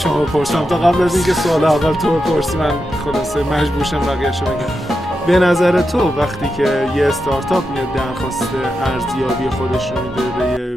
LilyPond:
<<
  \new Staff \with { instrumentName = "Upright piano" } { \time 4/4 \key bes \dorian \tempo 4 = 136 des''2 r4. des''16 des''16~ | des''4 c''8. ees''16 f''4 ees''8. des''16~ | des''4. f''8 ees''4 des''8 des''16 des''16 | c''4 ees''8 g''4 f''8 ees''4 |
des''2 r4. bes'16 bes'16 | des''4 f''4 ees''8 des''4 ees''8 | }
  \new Staff \with { instrumentName = "Clean electric guitar" } { \time 4/4 \key bes \dorian bes'8 aes'4 g'8 c''8 bes'8 aes'8 g'8 | bes'8 aes'4 g'8 c''8 bes'8 aes'8 g'8 | bes'8 aes'4 g'8 c''8 bes'8 aes'8 g'8 | bes'8 aes'4 g'8 c''8 bes'8 aes'8 g'8 |
bes'8 aes'4 g'8 c''8 bes'8 aes'8 g'8 | bes'8 aes'4 g'8 c''8 bes'8 aes'8 g'8 | }
  \new Staff \with { instrumentName = "Overdriven electric guitar" } { \time 4/4 \key bes \dorian <g, ees bes des' g' bes'>8. <bes des' g' bes'>8. <bes des' g' bes'>4. <bes des' g' bes'>8 <bes des' g' bes'>8 | <bes, f aes des' aes' bes'>8. <aes des' aes' bes'>8. <aes des' aes' bes'>4. <aes des' aes' bes'>8 <aes des' aes' bes'>8 | <des f aes des' f' bes'>8. <aes des' f' bes'>8. <aes des' f' bes'>4. <aes des' f' bes'>8 <aes des' f' bes'>8 | <aes ees' g' c''>8. <ees' g' c''>8. <aes ees' g' c''>4. <aes ees' g' c''>8 <aes ees' g' c''>8 |
<g, ees bes des' g' bes'>8. <bes des' g' bes'>8. <bes des' g' bes'>4. <bes des' g' bes'>8 <bes des' g' bes'>8 | <bes, f aes des' f' bes'>8. <aes des' f' bes'>8. <aes des' f' bes'>4. <aes des' f' bes'>8 <aes des' f' bes'>8 | }
  \new Staff \with { instrumentName = "Picked electric bass" } { \clef bass \time 4/4 \key bes \dorian g,,8 r16 g,,8. bes,,4 c,8 bes,,8 aes,,8 | bes,,8 r16 bes,,8. f,8 bes,8 bes,,4 c,8 | des,8 r16 des,8. f,8 des8 bes,8 f,8 g,,8 | aes,,8 r16 aes,,16 ees,8 aes,8 aes,8 g,4 f,,8 |
g,,8 r16 g,,8. bes,,8 g,8 g,,8 bes,,8 aes,,8 | bes,,8 r16 bes,,8. f,8 bes,8 bes,,4 c,8 | }
  \new DrumStaff \with { instrumentName = "Drums" } \drummode { \time 4/4 hh8 <hh bd>8 <hh sn>8 hh8 <hh bd>8 <hh bd>8 <hh sn>8 hho8 | <hh bd>8 hh8 <hh sn>8 <hh bd>8 <hh bd>8 <hh bd sn>8 <hh sn>8 hho8 | hh8 <hh bd>8 <hh sn>8 hh8 <hh bd>8 <hh bd sn>8 <hh sn>8 hho8 | <hh bd>8 hh8 <hh sn>8 <hh bd>8 <hh bd>8 <hh bd>8 <hh sn>8 hho8 |
hh8 <hh bd>8 <hh sn>8 hh8 <hh bd>8 <hh bd>8 <hh sn>8 hho8 | <hh bd>8 hh8 <hh sn>8 <hh bd>8 <hh bd>8 <hh bd>8 <hh sn>8 hho8 | }
>>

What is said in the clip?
شما بپرسم. تا قبل. از اینکه سوال اول تو بپرسی من خلاصه مجبور شم بقیه‌شو بگم. به نظر تو وقتی که یه استارتاپ میاد درخواست ارزیابی خودش رو میده به یه